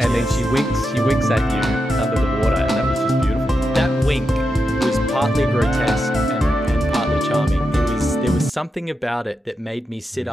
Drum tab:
CC |x---------------|----------------|----------------|----------------|
HH |x-xxx-xxx-xxx-ox|x-xxx-xxx-xxx-ox|x-xxx-xxx-xxx-ox|x-xxx-xxx-xxx-ox|
CP |----x-------x---|----x-------x---|----x-------x---|----x-----------|
SD |----o-------o---|----o-------o---|----o-------o---|----o-----------|
T1 |----------------|----------------|----------------|------------o---|
T2 |----------------|----------------|----------------|--------------o-|
FT |----------------|----------------|----------------|---------------o|
BD |o-o-------o-----|o-o-----o-o---o-|o-o-------o-----|o-o-----o-o-----|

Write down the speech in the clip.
and then she winks she winks at you under the water and that was just beautiful that wink was partly grotesque and and partly charming. It was there was something about it that made me sit mm.